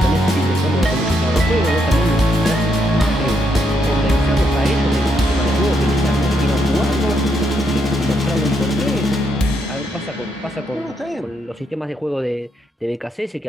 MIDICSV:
0, 0, Header, 1, 8, 480
1, 0, Start_track
1, 0, Key_signature, -5, "major"
1, 0, Tempo, 544959
1, 729, Time_signature, 4, 2, 24, 8
1, 11167, End_track
2, 0, Start_track
2, 0, Title_t, "Clean electric guitar"
2, 0, Program_c, 0, 27
2, 0, Note_on_c, 0, 82, 94
2, 455, Note_off_c, 0, 82, 0
2, 753, Note_on_c, 0, 76, 113
2, 1105, Note_off_c, 0, 76, 0
2, 1105, Note_on_c, 0, 75, 113
2, 1225, Note_off_c, 0, 75, 0
2, 1236, Note_on_c, 0, 76, 111
2, 1469, Note_off_c, 0, 76, 0
2, 1474, Note_on_c, 0, 75, 99
2, 1694, Note_off_c, 0, 75, 0
2, 1697, Note_on_c, 0, 73, 95
2, 2153, Note_off_c, 0, 73, 0
2, 2156, Note_on_c, 0, 75, 97
2, 2634, Note_off_c, 0, 75, 0
2, 2638, Note_on_c, 0, 73, 89
2, 4049, Note_off_c, 0, 73, 0
2, 11167, End_track
3, 0, Start_track
3, 0, Title_t, "Woodwind section"
3, 0, Program_c, 1, 71
3, 0, Note_on_c, 1, 66, 78
3, 0, Note_on_c, 1, 78, 70
3, 0, Note_on_c, 1, 82, 83
3, 719, Note_off_c, 1, 66, 0
3, 721, Note_off_c, 1, 78, 0
3, 725, Note_off_c, 1, 82, 0
3, 734, Note_on_c, 1, 85, 83
3, 736, Note_on_c, 1, 69, 78
3, 742, Note_on_c, 1, 80, 73
3, 2634, Note_off_c, 1, 69, 0
3, 2637, Note_off_c, 1, 80, 0
3, 2665, Note_on_c, 1, 75, 74
3, 2675, Note_on_c, 1, 68, 82
3, 4433, Note_off_c, 1, 68, 0
3, 4433, Note_off_c, 1, 75, 0
3, 4433, Note_off_c, 1, 85, 0
3, 4583, Note_on_c, 1, 49, 77
3, 4589, Note_on_c, 1, 65, 83
3, 4591, Note_on_c, 1, 56, 70
3, 8357, Note_off_c, 1, 49, 0
3, 8360, Note_off_c, 1, 65, 0
3, 8362, Note_off_c, 1, 56, 0
3, 11167, End_track
4, 0, Start_track
4, 0, Title_t, "Overdriven electric guitar"
4, 0, Program_c, 2, 29
4, 14, Note_on_c, 2, 70, 78
4, 25, Note_on_c, 2, 66, 66
4, 256, Note_off_c, 2, 66, 0
4, 257, Note_off_c, 2, 70, 0
4, 267, Note_on_c, 2, 66, 80
4, 268, Note_on_c, 2, 70, 74
4, 723, Note_off_c, 2, 66, 0
4, 724, Note_off_c, 2, 70, 0
4, 751, Note_on_c, 2, 69, 104
4, 970, Note_off_c, 2, 69, 0
4, 981, Note_on_c, 2, 69, 75
4, 1215, Note_off_c, 2, 69, 0
4, 1225, Note_on_c, 2, 69, 75
4, 1440, Note_off_c, 2, 69, 0
4, 1451, Note_on_c, 2, 69, 74
4, 1918, Note_off_c, 2, 69, 0
4, 1929, Note_on_c, 2, 69, 72
4, 2172, Note_off_c, 2, 69, 0
4, 2183, Note_on_c, 2, 69, 81
4, 2642, Note_off_c, 2, 69, 0
4, 2660, Note_on_c, 2, 68, 99
4, 2884, Note_off_c, 2, 68, 0
4, 2895, Note_on_c, 2, 68, 72
4, 3132, Note_off_c, 2, 68, 0
4, 3142, Note_on_c, 2, 68, 78
4, 3355, Note_off_c, 2, 68, 0
4, 3366, Note_on_c, 2, 68, 75
4, 3835, Note_off_c, 2, 68, 0
4, 3846, Note_on_c, 2, 68, 74
4, 4094, Note_off_c, 2, 68, 0
4, 4104, Note_on_c, 2, 68, 76
4, 4563, Note_off_c, 2, 68, 0
4, 4597, Note_on_c, 2, 65, 110
4, 8400, Note_off_c, 2, 65, 0
4, 11167, End_track
5, 0, Start_track
5, 0, Title_t, "Distorted electric guitar"
5, 0, Program_c, 3, 30
5, 0, Note_on_c, 3, 61, 85
5, 753, Note_off_c, 3, 61, 0
5, 11167, End_track
6, 0, Start_track
6, 0, Title_t, "Overdriven electric guitar"
6, 0, Program_c, 4, 29
6, 8, Note_on_c, 4, 42, 86
6, 15, Note_on_c, 4, 49, 91
6, 18, Note_on_c, 4, 54, 92
6, 22, Note_on_c, 4, 58, 91
6, 25, Note_on_c, 4, 61, 97
6, 240, Note_off_c, 4, 42, 0
6, 242, Note_off_c, 4, 49, 0
6, 251, Note_on_c, 4, 42, 81
6, 252, Note_on_c, 4, 49, 93
6, 253, Note_off_c, 4, 58, 0
6, 254, Note_off_c, 4, 54, 0
6, 263, Note_on_c, 4, 58, 90
6, 264, Note_off_c, 4, 61, 0
6, 264, Note_on_c, 4, 54, 91
6, 267, Note_on_c, 4, 61, 91
6, 483, Note_off_c, 4, 42, 0
6, 486, Note_off_c, 4, 49, 0
6, 491, Note_off_c, 4, 54, 0
6, 493, Note_off_c, 4, 58, 0
6, 494, Note_on_c, 4, 42, 82
6, 496, Note_on_c, 4, 49, 90
6, 502, Note_on_c, 4, 54, 97
6, 504, Note_on_c, 4, 58, 99
6, 505, Note_off_c, 4, 61, 0
6, 508, Note_on_c, 4, 61, 101
6, 717, Note_off_c, 4, 42, 0
6, 718, Note_off_c, 4, 49, 0
6, 721, Note_off_c, 4, 54, 0
6, 722, Note_off_c, 4, 58, 0
6, 723, Note_on_c, 4, 45, 99
6, 727, Note_on_c, 4, 52, 92
6, 733, Note_on_c, 4, 57, 94
6, 735, Note_off_c, 4, 61, 0
6, 737, Note_on_c, 4, 61, 100
6, 738, Note_on_c, 4, 64, 106
6, 954, Note_off_c, 4, 45, 0
6, 963, Note_off_c, 4, 52, 0
6, 964, Note_off_c, 4, 57, 0
6, 965, Note_on_c, 4, 45, 88
6, 972, Note_off_c, 4, 64, 0
6, 973, Note_off_c, 4, 61, 0
6, 973, Note_on_c, 4, 52, 88
6, 975, Note_on_c, 4, 57, 94
6, 977, Note_on_c, 4, 61, 97
6, 983, Note_on_c, 4, 64, 104
6, 1201, Note_off_c, 4, 45, 0
6, 1204, Note_off_c, 4, 52, 0
6, 1208, Note_off_c, 4, 57, 0
6, 1212, Note_on_c, 4, 45, 81
6, 1214, Note_on_c, 4, 52, 91
6, 1215, Note_off_c, 4, 64, 0
6, 1218, Note_on_c, 4, 57, 94
6, 1221, Note_off_c, 4, 61, 0
6, 1225, Note_on_c, 4, 61, 89
6, 1225, Note_on_c, 4, 64, 101
6, 1433, Note_off_c, 4, 45, 0
6, 1440, Note_off_c, 4, 52, 0
6, 1444, Note_on_c, 4, 45, 96
6, 1446, Note_off_c, 4, 57, 0
6, 1451, Note_off_c, 4, 64, 0
6, 1451, Note_on_c, 4, 52, 90
6, 1456, Note_off_c, 4, 61, 0
6, 1456, Note_on_c, 4, 57, 98
6, 1459, Note_on_c, 4, 61, 102
6, 1462, Note_on_c, 4, 64, 101
6, 1676, Note_off_c, 4, 45, 0
6, 1685, Note_off_c, 4, 52, 0
6, 1687, Note_off_c, 4, 57, 0
6, 1687, Note_on_c, 4, 45, 93
6, 1693, Note_off_c, 4, 64, 0
6, 1695, Note_off_c, 4, 61, 0
6, 1695, Note_on_c, 4, 52, 87
6, 1698, Note_on_c, 4, 57, 101
6, 1698, Note_on_c, 4, 61, 96
6, 1704, Note_on_c, 4, 64, 100
6, 1915, Note_off_c, 4, 45, 0
6, 1916, Note_off_c, 4, 52, 0
6, 1925, Note_off_c, 4, 57, 0
6, 1926, Note_on_c, 4, 45, 81
6, 1926, Note_on_c, 4, 52, 97
6, 1929, Note_off_c, 4, 64, 0
6, 1935, Note_off_c, 4, 61, 0
6, 1935, Note_on_c, 4, 57, 93
6, 1938, Note_on_c, 4, 61, 93
6, 1939, Note_on_c, 4, 64, 90
6, 2153, Note_off_c, 4, 45, 0
6, 2160, Note_off_c, 4, 52, 0
6, 2163, Note_off_c, 4, 57, 0
6, 2164, Note_on_c, 4, 45, 91
6, 2165, Note_off_c, 4, 64, 0
6, 2168, Note_off_c, 4, 61, 0
6, 2170, Note_on_c, 4, 52, 97
6, 2172, Note_on_c, 4, 61, 95
6, 2173, Note_on_c, 4, 57, 92
6, 2176, Note_on_c, 4, 64, 96
6, 2393, Note_off_c, 4, 45, 0
6, 2398, Note_off_c, 4, 52, 0
6, 2404, Note_on_c, 4, 45, 97
6, 2406, Note_off_c, 4, 57, 0
6, 2407, Note_off_c, 4, 64, 0
6, 2408, Note_on_c, 4, 52, 96
6, 2416, Note_off_c, 4, 61, 0
6, 2416, Note_on_c, 4, 57, 93
6, 2417, Note_on_c, 4, 64, 91
6, 2419, Note_on_c, 4, 61, 85
6, 2632, Note_off_c, 4, 45, 0
6, 2634, Note_off_c, 4, 52, 0
6, 2639, Note_off_c, 4, 57, 0
6, 2639, Note_off_c, 4, 64, 0
6, 2650, Note_on_c, 4, 49, 93
6, 2652, Note_off_c, 4, 61, 0
6, 2654, Note_on_c, 4, 56, 97
6, 2656, Note_on_c, 4, 61, 100
6, 2657, Note_on_c, 4, 63, 103
6, 2883, Note_off_c, 4, 49, 0
6, 2886, Note_off_c, 4, 56, 0
6, 2890, Note_off_c, 4, 61, 0
6, 2894, Note_on_c, 4, 49, 85
6, 2895, Note_off_c, 4, 63, 0
6, 2897, Note_on_c, 4, 56, 88
6, 2901, Note_on_c, 4, 61, 88
6, 2906, Note_on_c, 4, 63, 94
6, 3119, Note_off_c, 4, 49, 0
6, 3123, Note_off_c, 4, 56, 0
6, 3125, Note_off_c, 4, 61, 0
6, 3129, Note_on_c, 4, 49, 82
6, 3132, Note_off_c, 4, 63, 0
6, 3134, Note_on_c, 4, 56, 83
6, 3135, Note_on_c, 4, 61, 90
6, 3143, Note_on_c, 4, 63, 97
6, 3358, Note_off_c, 4, 49, 0
6, 3364, Note_off_c, 4, 56, 0
6, 3368, Note_off_c, 4, 61, 0
6, 3368, Note_on_c, 4, 49, 87
6, 3375, Note_off_c, 4, 63, 0
6, 3375, Note_on_c, 4, 56, 91
6, 3379, Note_on_c, 4, 61, 93
6, 3386, Note_on_c, 4, 63, 102
6, 3601, Note_off_c, 4, 49, 0
6, 3607, Note_off_c, 4, 61, 0
6, 3608, Note_off_c, 4, 56, 0
6, 3611, Note_on_c, 4, 49, 82
6, 3612, Note_off_c, 4, 63, 0
6, 3617, Note_on_c, 4, 61, 102
6, 3618, Note_on_c, 4, 56, 86
6, 3623, Note_on_c, 4, 63, 102
6, 3838, Note_off_c, 4, 49, 0
6, 3846, Note_off_c, 4, 56, 0
6, 3846, Note_off_c, 4, 61, 0
6, 3848, Note_off_c, 4, 63, 0
6, 3849, Note_on_c, 4, 49, 81
6, 3856, Note_on_c, 4, 61, 95
6, 3857, Note_on_c, 4, 56, 87
6, 3859, Note_on_c, 4, 63, 92
6, 4082, Note_off_c, 4, 49, 0
6, 4089, Note_off_c, 4, 56, 0
6, 4092, Note_off_c, 4, 61, 0
6, 4093, Note_on_c, 4, 49, 89
6, 4095, Note_off_c, 4, 63, 0
6, 4100, Note_on_c, 4, 56, 93
6, 4103, Note_on_c, 4, 61, 89
6, 4105, Note_on_c, 4, 63, 90
6, 4317, Note_off_c, 4, 49, 0
6, 4326, Note_off_c, 4, 56, 0
6, 4327, Note_off_c, 4, 61, 0
6, 4328, Note_on_c, 4, 49, 91
6, 4331, Note_off_c, 4, 63, 0
6, 4337, Note_on_c, 4, 56, 86
6, 4338, Note_on_c, 4, 61, 89
6, 4341, Note_on_c, 4, 63, 95
6, 4555, Note_off_c, 4, 49, 0
6, 4559, Note_off_c, 4, 56, 0
6, 4559, Note_off_c, 4, 61, 0
6, 4561, Note_off_c, 4, 63, 0
6, 4570, Note_on_c, 4, 49, 85
6, 4581, Note_on_c, 4, 53, 92
6, 4594, Note_on_c, 4, 56, 90
6, 4604, Note_on_c, 4, 61, 95
6, 8386, Note_off_c, 4, 49, 0
6, 8392, Note_off_c, 4, 53, 0
6, 8398, Note_off_c, 4, 56, 0
6, 8403, Note_off_c, 4, 61, 0
6, 11167, End_track
7, 0, Start_track
7, 0, Title_t, "Fingered electric bass"
7, 0, Program_c, 5, 33
7, 0, Note_on_c, 5, 42, 102
7, 735, Note_off_c, 5, 42, 0
7, 735, Note_on_c, 5, 33, 102
7, 959, Note_off_c, 5, 33, 0
7, 968, Note_on_c, 5, 40, 90
7, 1653, Note_off_c, 5, 40, 0
7, 1688, Note_on_c, 5, 33, 111
7, 2654, Note_off_c, 5, 33, 0
7, 2654, Note_on_c, 5, 37, 102
7, 2879, Note_off_c, 5, 37, 0
7, 2896, Note_on_c, 5, 32, 93
7, 3577, Note_off_c, 5, 32, 0
7, 3614, Note_on_c, 5, 37, 106
7, 4537, Note_off_c, 5, 37, 0
7, 4574, Note_on_c, 5, 37, 95
7, 8353, Note_off_c, 5, 37, 0
7, 11167, End_track
8, 0, Start_track
8, 0, Title_t, "Drums"
8, 10, Note_on_c, 9, 42, 72
8, 12, Note_on_c, 9, 36, 78
8, 22, Note_on_c, 9, 54, 65
8, 98, Note_off_c, 9, 42, 0
8, 100, Note_off_c, 9, 36, 0
8, 110, Note_off_c, 9, 54, 0
8, 132, Note_on_c, 9, 38, 38
8, 132, Note_on_c, 9, 42, 51
8, 220, Note_off_c, 9, 38, 0
8, 220, Note_off_c, 9, 42, 0
8, 247, Note_on_c, 9, 38, 123
8, 247, Note_on_c, 9, 42, 106
8, 263, Note_on_c, 9, 54, 92
8, 335, Note_off_c, 9, 38, 0
8, 335, Note_off_c, 9, 42, 0
8, 351, Note_off_c, 9, 54, 0
8, 369, Note_on_c, 9, 42, 47
8, 457, Note_off_c, 9, 42, 0
8, 484, Note_on_c, 9, 42, 79
8, 506, Note_on_c, 9, 54, 74
8, 572, Note_off_c, 9, 42, 0
8, 594, Note_off_c, 9, 54, 0
8, 730, Note_on_c, 9, 36, 114
8, 730, Note_on_c, 9, 49, 103
8, 745, Note_on_c, 9, 54, 76
8, 818, Note_off_c, 9, 36, 0
8, 818, Note_off_c, 9, 49, 0
8, 833, Note_off_c, 9, 54, 0
8, 839, Note_on_c, 9, 42, 49
8, 927, Note_off_c, 9, 42, 0
8, 963, Note_on_c, 9, 42, 76
8, 988, Note_on_c, 9, 54, 68
8, 1051, Note_off_c, 9, 42, 0
8, 1076, Note_off_c, 9, 54, 0
8, 1197, Note_on_c, 9, 38, 118
8, 1197, Note_on_c, 9, 42, 117
8, 1208, Note_on_c, 9, 36, 90
8, 1221, Note_on_c, 9, 54, 100
8, 1285, Note_off_c, 9, 38, 0
8, 1285, Note_off_c, 9, 42, 0
8, 1296, Note_off_c, 9, 36, 0
8, 1309, Note_off_c, 9, 54, 0
8, 1447, Note_on_c, 9, 42, 78
8, 1456, Note_on_c, 9, 54, 27
8, 1535, Note_off_c, 9, 42, 0
8, 1544, Note_off_c, 9, 54, 0
8, 1564, Note_on_c, 9, 42, 52
8, 1652, Note_off_c, 9, 42, 0
8, 1683, Note_on_c, 9, 42, 104
8, 1689, Note_on_c, 9, 36, 117
8, 1771, Note_off_c, 9, 42, 0
8, 1777, Note_off_c, 9, 36, 0
8, 1809, Note_on_c, 9, 42, 47
8, 1897, Note_off_c, 9, 42, 0
8, 1927, Note_on_c, 9, 42, 79
8, 1930, Note_on_c, 9, 36, 79
8, 1936, Note_on_c, 9, 54, 73
8, 2015, Note_off_c, 9, 42, 0
8, 2019, Note_off_c, 9, 36, 0
8, 2024, Note_off_c, 9, 54, 0
8, 2051, Note_on_c, 9, 38, 37
8, 2051, Note_on_c, 9, 42, 53
8, 2139, Note_off_c, 9, 38, 0
8, 2139, Note_off_c, 9, 42, 0
8, 2165, Note_on_c, 9, 38, 121
8, 2165, Note_on_c, 9, 42, 108
8, 2172, Note_on_c, 9, 54, 107
8, 2253, Note_off_c, 9, 38, 0
8, 2253, Note_off_c, 9, 42, 0
8, 2260, Note_off_c, 9, 54, 0
8, 2292, Note_on_c, 9, 42, 52
8, 2380, Note_off_c, 9, 42, 0
8, 2407, Note_on_c, 9, 42, 79
8, 2414, Note_on_c, 9, 54, 77
8, 2495, Note_off_c, 9, 42, 0
8, 2502, Note_off_c, 9, 54, 0
8, 2648, Note_on_c, 9, 42, 103
8, 2652, Note_on_c, 9, 36, 117
8, 2656, Note_on_c, 9, 54, 78
8, 2736, Note_off_c, 9, 42, 0
8, 2740, Note_off_c, 9, 36, 0
8, 2744, Note_off_c, 9, 54, 0
8, 2890, Note_on_c, 9, 42, 69
8, 2892, Note_on_c, 9, 54, 82
8, 2978, Note_off_c, 9, 42, 0
8, 2980, Note_off_c, 9, 54, 0
8, 3129, Note_on_c, 9, 38, 118
8, 3129, Note_on_c, 9, 42, 104
8, 3131, Note_on_c, 9, 36, 94
8, 3138, Note_on_c, 9, 54, 96
8, 3217, Note_off_c, 9, 38, 0
8, 3217, Note_off_c, 9, 42, 0
8, 3219, Note_off_c, 9, 36, 0
8, 3226, Note_off_c, 9, 54, 0
8, 3252, Note_on_c, 9, 42, 45
8, 3340, Note_off_c, 9, 42, 0
8, 3377, Note_on_c, 9, 42, 71
8, 3465, Note_off_c, 9, 42, 0
8, 3606, Note_on_c, 9, 42, 97
8, 3610, Note_on_c, 9, 36, 112
8, 3618, Note_on_c, 9, 54, 26
8, 3694, Note_off_c, 9, 42, 0
8, 3698, Note_off_c, 9, 36, 0
8, 3706, Note_off_c, 9, 54, 0
8, 3846, Note_on_c, 9, 42, 71
8, 3851, Note_on_c, 9, 36, 76
8, 3859, Note_on_c, 9, 54, 64
8, 3934, Note_off_c, 9, 42, 0
8, 3939, Note_off_c, 9, 36, 0
8, 3948, Note_off_c, 9, 54, 0
8, 3977, Note_on_c, 9, 42, 49
8, 4065, Note_off_c, 9, 42, 0
8, 4093, Note_on_c, 9, 38, 67
8, 4100, Note_on_c, 9, 54, 89
8, 4181, Note_off_c, 9, 38, 0
8, 4188, Note_off_c, 9, 54, 0
8, 4332, Note_on_c, 9, 38, 93
8, 4338, Note_on_c, 9, 54, 64
8, 4420, Note_off_c, 9, 38, 0
8, 4426, Note_off_c, 9, 54, 0
8, 4454, Note_on_c, 9, 38, 90
8, 4542, Note_off_c, 9, 38, 0
8, 4570, Note_on_c, 9, 36, 113
8, 4570, Note_on_c, 9, 54, 83
8, 4571, Note_on_c, 9, 57, 96
8, 4658, Note_off_c, 9, 36, 0
8, 4658, Note_off_c, 9, 54, 0
8, 4659, Note_off_c, 9, 57, 0
8, 4807, Note_on_c, 9, 38, 47
8, 4874, Note_off_c, 9, 38, 0
8, 4874, Note_on_c, 9, 38, 46
8, 4952, Note_off_c, 9, 38, 0
8, 4952, Note_on_c, 9, 38, 52
8, 5036, Note_off_c, 9, 38, 0
8, 5036, Note_on_c, 9, 38, 54
8, 5102, Note_off_c, 9, 38, 0
8, 5102, Note_on_c, 9, 38, 55
8, 5173, Note_off_c, 9, 38, 0
8, 5173, Note_on_c, 9, 38, 54
8, 5249, Note_off_c, 9, 38, 0
8, 5249, Note_on_c, 9, 38, 58
8, 5318, Note_off_c, 9, 38, 0
8, 5318, Note_on_c, 9, 38, 56
8, 5397, Note_off_c, 9, 38, 0
8, 5397, Note_on_c, 9, 38, 58
8, 5473, Note_off_c, 9, 38, 0
8, 5473, Note_on_c, 9, 38, 57
8, 5546, Note_off_c, 9, 38, 0
8, 5546, Note_on_c, 9, 38, 59
8, 5620, Note_off_c, 9, 38, 0
8, 5620, Note_on_c, 9, 38, 60
8, 5700, Note_off_c, 9, 38, 0
8, 5700, Note_on_c, 9, 38, 57
8, 5775, Note_off_c, 9, 38, 0
8, 5775, Note_on_c, 9, 38, 61
8, 5853, Note_off_c, 9, 38, 0
8, 5853, Note_on_c, 9, 38, 64
8, 5934, Note_off_c, 9, 38, 0
8, 5934, Note_on_c, 9, 38, 72
8, 6011, Note_off_c, 9, 38, 0
8, 6011, Note_on_c, 9, 38, 73
8, 6084, Note_off_c, 9, 38, 0
8, 6084, Note_on_c, 9, 38, 73
8, 6158, Note_off_c, 9, 38, 0
8, 6158, Note_on_c, 9, 38, 62
8, 6241, Note_off_c, 9, 38, 0
8, 6241, Note_on_c, 9, 38, 67
8, 6311, Note_off_c, 9, 38, 0
8, 6311, Note_on_c, 9, 38, 67
8, 6386, Note_off_c, 9, 38, 0
8, 6386, Note_on_c, 9, 38, 68
8, 6457, Note_off_c, 9, 38, 0
8, 6457, Note_on_c, 9, 38, 68
8, 6531, Note_off_c, 9, 38, 0
8, 6531, Note_on_c, 9, 38, 79
8, 6604, Note_off_c, 9, 38, 0
8, 6604, Note_on_c, 9, 38, 75
8, 6679, Note_off_c, 9, 38, 0
8, 6679, Note_on_c, 9, 38, 77
8, 6757, Note_off_c, 9, 38, 0
8, 6757, Note_on_c, 9, 38, 74
8, 6832, Note_off_c, 9, 38, 0
8, 6832, Note_on_c, 9, 38, 76
8, 6907, Note_off_c, 9, 38, 0
8, 6907, Note_on_c, 9, 38, 81
8, 6979, Note_off_c, 9, 38, 0
8, 6979, Note_on_c, 9, 38, 87
8, 7055, Note_off_c, 9, 38, 0
8, 7055, Note_on_c, 9, 38, 85
8, 7128, Note_off_c, 9, 38, 0
8, 7128, Note_on_c, 9, 38, 81
8, 7208, Note_off_c, 9, 38, 0
8, 7208, Note_on_c, 9, 38, 84
8, 7287, Note_off_c, 9, 38, 0
8, 7287, Note_on_c, 9, 38, 83
8, 7358, Note_off_c, 9, 38, 0
8, 7358, Note_on_c, 9, 38, 81
8, 7435, Note_off_c, 9, 38, 0
8, 7435, Note_on_c, 9, 38, 81
8, 7503, Note_off_c, 9, 38, 0
8, 7503, Note_on_c, 9, 38, 87
8, 7584, Note_off_c, 9, 38, 0
8, 7584, Note_on_c, 9, 38, 85
8, 7658, Note_off_c, 9, 38, 0
8, 7658, Note_on_c, 9, 38, 86
8, 7736, Note_off_c, 9, 38, 0
8, 7736, Note_on_c, 9, 38, 83
8, 7809, Note_off_c, 9, 38, 0
8, 7809, Note_on_c, 9, 38, 90
8, 7884, Note_off_c, 9, 38, 0
8, 7884, Note_on_c, 9, 38, 105
8, 7958, Note_off_c, 9, 38, 0
8, 7958, Note_on_c, 9, 38, 99
8, 8031, Note_off_c, 9, 38, 0
8, 8031, Note_on_c, 9, 38, 97
8, 8119, Note_off_c, 9, 38, 0
8, 8285, Note_on_c, 9, 57, 100
8, 8287, Note_on_c, 9, 36, 106
8, 8373, Note_off_c, 9, 57, 0
8, 8376, Note_off_c, 9, 36, 0
8, 11167, End_track
0, 0, End_of_file